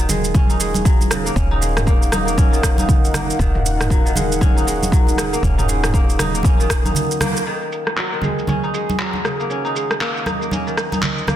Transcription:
Already playing: D#1 A#3 D#4 A#4 F5 F#5
0.00 D#3
0.09 G#3, high conga, low conga, shaker
0.24 shaker
0.35 C#4, kick, high conga, low conga, shaker
0.50 D#4, shaker
0.60 G#3, shaker
0.74 high conga, shaker
0.85 F#3, kick, shaker
1.01 high conga, shaker
1.10 C#3, cross-stick, shaker
1.25 A#3, shaker
1.36 D#1 C#4, kick, shaker
1.51 D#4
1.61 G#3, shaker
1.77 cross-stick, mid tom, shaker
1.86 A#3, kick, shaker
2.02 shaker
2.12 D#4, cross-stick, high conga, shaker
2.27 A#3, shaker
2.38 C#4, kick, high conga, shaker
2.53 D#3, shaker
2.63 kick, cross-stick, shaker
2.78 D#4, high conga, shaker
2.89 kick, low conga, shaker
3.05 shaker
3.14 F#1 A#3, cross-stick, high conga, low conga, shaker
3.30 shaker
3.39 D#1 D#3, kick, shaker
3.55 mid tom
3.66 shaker
3.81 cross-stick, mid tom, shaker
3.90 F#3, kick, shaker
4.06 D#3, shaker
4.15 G#3, high conga, low conga, shaker
4.32 shaker
4.41 C#4, kick, high conga, low conga, shaker
4.57 D#4, shaker
4.67 G#3, shaker
4.83 high conga, shaker
4.92 F#3, kick, shaker
5.07 high conga, shaker
5.18 C#3, cross-stick, shaker
5.33 A#3, shaker
5.43 D#1 C#4, kick, shaker
5.58 D#4, mid tom, shaker
5.68 G#3, shaker
5.84 cross-stick, mid tom, shaker
5.94 A#3, kick, shaker
6.10 shaker
6.19 D#4, cross-stick, high conga, low conga, shaker
6.34 A#3, shaker
6.43 C#4, kick, high conga, shaker
6.60 D#3, shaker
6.70 kick, cross-stick, shaker
6.85 D#4, high conga, shaker
6.95 low conga, shaker
7.11 shaker
7.21 A#3, cross-stick, high conga, low conga, shaker
7.37 shaker
7.46 D#3 D#4 A#4 F5 F#5, shaker
7.62 shaker
7.72 shaker
7.87 cross-stick, shaker
7.97 F#3, clap, shaker
8.12 D#3, shaker
8.22 G#3, high conga, low conga, shaker
8.39 shaker
8.47 C#4, high conga, low conga, shaker
8.63 D#4, shaker
8.74 G#3, shaker
8.89 high conga, shaker
8.99 F#3, clap, shaker
9.13 high conga, shaker
9.24 C#3, cross-stick, shaker
9.40 A#3, shaker
9.50 C#4, shaker
9.65 D#4, shaker
9.75 G#3, shaker
9.91 cross-stick, shaker
10.01 A#3, clap, shaker
10.17 shaker
10.26 D#4, cross-stick, high conga, shaker
10.41 A#3, shaker
10.51 C#4, high conga, shaker
10.67 D#3, shaker
10.77 cross-stick, shaker
10.92 D#4, high conga, shaker
11.02 clap, low conga, shaker
11.18 shaker
11.27 A#3, cross-stick, high conga, low conga, shaker

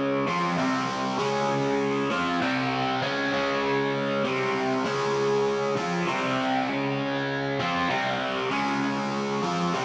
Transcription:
Already playing: C#3 G#3 C#4
0.27 F3 C4 F4
0.57 C3 G3 C4
1.18 C#3 G#3 C#4
2.10 F3 C4 F4
2.41 C3 G3 C4
3.02 C#3 G#3 C#4
3.33 C#3 G#3 C#4
4.24 C3 G3 C4
4.85 C#3 G#3 C#4
5.76 F3 C4 F4
6.07 C3 G3 C4
6.69 C#3 G#3 C#4
7.59 F3 C4 F4
7.89 C3 G3 C4
8.51 C#3 G#3 C#4
9.42 F3 C4 F4
9.73 C3 G3 C4

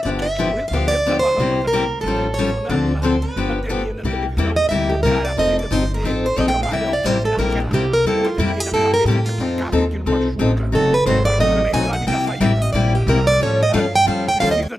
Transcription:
0.03 G1 D3 F3 B3 D4 G4 D5
0.22 E5
0.38 D3 F3 B3 D4 G4
0.68 D2 F5
0.73 D3 F3 B3 D4 G4
0.88 D5
1.06 D3 F3 B3 D4 G4
1.19 C5
1.38 C2 C3 G3 A#3 E4 G4
1.67 A#4
1.73 C3 G3 A#3 E4 G4
2.01 A1 A4
2.07 F3 G3 C#4 F4 A4
2.34 C#5
2.39 F3 G3 C#4 F4 A4
2.69 D2 D3 F3 C4 D4 A4 D5
3.02 D3 F3 C4 D4 A4 C5
3.22 B4
3.36 G1 D3 F3 B3 D4 G4
3.69 D3 F3 B3 D4 G4 A4
4.03 C2 C3 G3 A#3 E4 G4
4.37 E2 C3 G3 A#3 E4 G4
4.56 D#5
4.69 D2 C3 G3 A#3 E4 G4 E5
4.90 G4
5.03 C2 C3 G3 A#3 E4 G4 A#4
5.25 D5
5.37 F1 F3 C4 D#4 A4 D#5
5.59 D5
5.71 G1 F3 C4 D#4 A4 C5
5.94 A#4
6.04 A1 F3 C4 D#4 A4
6.26 C5
6.36 A#1 F3 C4 D#4 A4 D#5
6.48 G5
6.63 F5
6.71 C2 C3 G3 A#3 E4 G4 E5
6.93 D5
7.04 A1 C3 G3 A#3 E4 G4 C5
7.25 A4
7.37 A#1 C3 G3 A#3 E4 G4 A#4
7.60 D4
7.71 C2 C3 G3 A#3 E4 G4
7.93 A#4
8.04 E2 C3 G3 A#3 E4 G4 A4
8.25 F4
8.38 F2 C3 G3 A#3 E4 G4
8.60 G4
8.72 G2 C3 G3 A#3 E4 G4 A4
8.94 A#4
9.05 A2 C3 G3 A#3 E4 G4
9.26 F4
9.38 F2 F3 C4 D#4 A4
9.72 D#2 F3 C4 D#4 A4
10.06 C2 F3 C4 D#4 A4
10.39 A1 F3 C4 D#4 A4
10.72 F#1 C3 F#3 A3 D#4 F#4 A4
10.94 B4
11.06 G#1 C3 F#3 A3 D#4 F#4 C5
11.25 D5
11.39 A1 C3 F#3 A3 D#4 F#4 D#5
11.73 B1 C3 F#3 A3 D#4 F#4 G#5
11.93 F#5
12.07 C2 C3 G3 A#3 E4 G4 G5
12.27 F5
12.40 A1 C3 G3 A#3 E4 G4 E5
12.62 D#5
12.73 A#1 C3 G3 A#3 E4 G4 D5
12.95 G4
13.07 C2 C3 G3 A#3 E4 G4 A#4
13.27 D5
13.40 A2 F3 G3 C#4 F4 A4 C#5
13.63 D#5
13.73 G2 F3 G3 C#4 F4 A4 F5
13.96 G5
14.06 F2 F3 G3 C#4 F4 A4 F5
14.29 G5
14.40 D#2 F3 G3 C#4 F4 A4 F5
14.51 D#5
14.63 C#5

